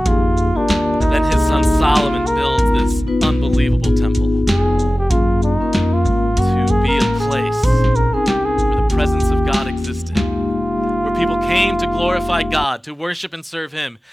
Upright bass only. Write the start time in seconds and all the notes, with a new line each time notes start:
0.06 F2
0.57 muted upright bass stroke
0.69 D#2
1.00 D2
1.33 C2
1.95 C2
2.58 C#2
3.08 muted upright bass stroke
3.21 B1
3.53 A#1
3.84 G#1
4.47 F1
5.10 F#2
5.61 muted upright bass stroke
5.74 F2
6.05 G#2
6.37 F#2
6.87 muted upright bass stroke
7.00 A1
7.63 A#1
8.13 muted upright bass stroke
8.27 C2
8.90 D#2
9.53 E2
10.15 F1